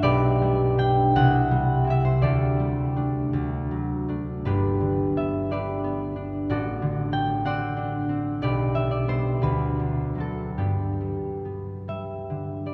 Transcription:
Already playing: D4 E5
0.02 B1 G4 B4 D5
0.42 G3
0.78 D4 G5
1.16 C2 F#5
1.51 G3
1.84 C4 E4
1.90 E5
2.05 C5
2.22 D2 G4 A4 D5
2.60 G3
2.96 A3 D4
3.33 D2
3.71 F#3
4.08 A3 D4
4.45 G1 D4 G4 B4
4.80 D3
5.17 B3 E5
5.51 D4 G4 B4 D5
5.84 B3
6.16 D4
6.50 A1 F#4 A4 D5
6.82 D3
7.12 A3 G5
7.45 C4 C5 D5 F#5
7.77 D4
8.09 C4
8.42 B1 G4 B4 D5
8.74 D3 E5
8.91 D5
9.08 G3 B3 C5
9.42 D2 B4
9.80 D3
10.15 F#3 C4
10.20 A4
10.58 G2 B3 D4 G4
11.01 G3
11.45 B3
11.88 G3 E5
12.30 D3
12.66 G3 D5

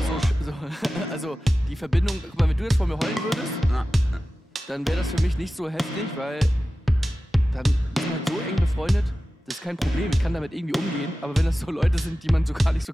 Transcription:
0.23 kick, closed hi-hat
0.85 snare, closed hi-hat
1.47 kick, closed hi-hat
1.93 kick
2.08 closed hi-hat
2.39 kick
2.70 kick, closed hi-hat
3.01 snare
3.17 cross-stick
3.32 snare, closed hi-hat
3.63 kick
3.94 kick, closed hi-hat
4.56 closed hi-hat
4.87 kick, snare
5.18 kick, closed hi-hat
5.80 snare, closed hi-hat
6.41 kick, closed hi-hat
6.88 kick
7.03 closed hi-hat
7.34 kick
7.65 kick, closed hi-hat
7.96 snare
8.27 snare, closed hi-hat
8.58 kick
8.89 kick, closed hi-hat
9.50 closed hi-hat
9.82 kick, snare
10.13 kick, closed hi-hat
10.74 snare, closed hi-hat
11.36 kick, closed hi-hat
11.82 kick
11.98 closed hi-hat
12.29 kick
12.60 kick, closed hi-hat

